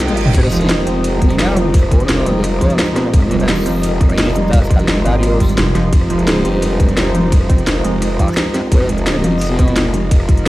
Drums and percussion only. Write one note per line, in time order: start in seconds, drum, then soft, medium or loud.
0.08 closed hi-hat soft
0.08 high tom medium
0.17 closed hi-hat medium
0.26 mid tom medium
0.34 kick loud
0.34 closed hi-hat loud
0.34 ride medium
0.34 crash medium
0.43 cross-stick medium
0.52 closed hi-hat medium
0.61 closed hi-hat soft
0.69 snare loud
0.69 closed hi-hat loud
0.69 ride medium
0.87 closed hi-hat medium
1.04 closed hi-hat loud
1.04 ride medium
1.22 kick loud
1.22 closed hi-hat medium
1.30 cross-stick soft
1.30 closed hi-hat soft
1.39 snare loud
1.39 closed hi-hat loud
1.39 ride medium
1.48 cross-stick soft
1.57 closed hi-hat medium
1.74 kick loud
1.74 closed hi-hat medium
1.74 ride medium
1.83 cross-stick medium
1.91 kick loud
1.91 closed hi-hat medium
2.00 closed hi-hat soft
2.09 snare loud
2.09 closed hi-hat loud
2.09 ride medium
2.26 closed hi-hat medium
2.44 cross-stick medium
2.44 closed hi-hat loud
2.44 ride medium
2.61 kick medium
2.61 closed hi-hat medium
2.70 closed hi-hat soft
2.79 snare loud
2.79 closed hi-hat medium
2.79 ride medium
2.87 cross-stick soft
2.96 cross-stick medium
2.96 snare soft
2.96 closed hi-hat medium
3.14 kick loud
3.14 closed hi-hat medium
3.14 ride medium
3.22 cross-stick medium
3.31 closed hi-hat medium
3.40 closed hi-hat soft
3.48 snare loud
3.48 closed hi-hat medium
3.48 ride medium
3.66 closed hi-hat medium
3.83 closed hi-hat medium
3.83 ride medium
4.01 kick loud
4.01 closed hi-hat medium
4.09 cross-stick soft
4.09 closed hi-hat soft
4.18 snare loud
4.18 closed hi-hat medium
4.18 ride medium
4.27 cross-stick soft
4.36 closed hi-hat medium
4.53 kick loud
4.53 closed hi-hat medium
4.53 ride medium
4.62 cross-stick soft
4.70 kick loud
4.70 closed hi-hat medium
4.79 closed hi-hat soft
4.88 snare loud
4.88 closed hi-hat medium
4.88 ride medium
5.06 closed hi-hat medium
5.23 cross-stick soft
5.23 closed hi-hat medium
5.23 ride medium
5.40 kick medium
5.40 closed hi-hat medium
5.49 closed hi-hat soft
5.58 snare loud
5.58 closed hi-hat medium
5.58 ride medium
5.66 cross-stick soft
5.75 cross-stick medium
5.75 snare soft
5.75 closed hi-hat medium
5.93 kick loud
5.93 closed hi-hat medium
5.93 ride medium
6.01 cross-stick soft
6.10 closed hi-hat medium
6.19 closed hi-hat soft
6.27 snare loud
6.27 closed hi-hat medium
6.27 ride medium
6.45 closed hi-hat medium
6.62 closed hi-hat medium
6.62 ride medium
6.80 kick loud
6.80 closed hi-hat medium
6.89 cross-stick soft
6.89 closed hi-hat soft
6.97 snare loud
6.97 closed hi-hat medium
6.97 ride medium
7.06 cross-stick soft
7.15 closed hi-hat medium
7.32 kick loud
7.32 closed hi-hat medium
7.32 ride medium
7.41 cross-stick soft
7.50 kick loud
7.50 closed hi-hat medium
7.58 closed hi-hat soft
7.67 snare loud
7.67 closed hi-hat loud
7.67 ride medium
7.84 closed hi-hat medium
8.02 cross-stick soft
8.02 closed hi-hat loud
8.02 ride medium
8.19 kick medium
8.19 closed hi-hat medium
8.28 closed hi-hat soft
8.37 snare loud
8.37 closed hi-hat medium
8.37 ride medium
8.46 cross-stick soft
8.54 cross-stick medium
8.54 snare soft
8.54 closed hi-hat medium
8.72 kick loud
8.72 closed hi-hat loud
8.72 ride medium
8.80 cross-stick soft
8.89 closed hi-hat medium
8.98 closed hi-hat soft
9.06 snare loud
9.06 closed hi-hat loud
9.06 ride medium
9.24 closed hi-hat medium
9.41 closed hi-hat loud
9.41 ride medium
9.59 kick loud
9.59 closed hi-hat medium
9.68 cross-stick soft
9.68 closed hi-hat soft
9.76 snare loud
9.76 closed hi-hat loud
9.76 ride medium
9.85 cross-stick soft
9.94 closed hi-hat medium
10.11 kick loud
10.11 closed hi-hat loud
10.11 ride medium
10.20 cross-stick medium
10.29 kick loud
10.29 closed hi-hat medium
10.37 closed hi-hat soft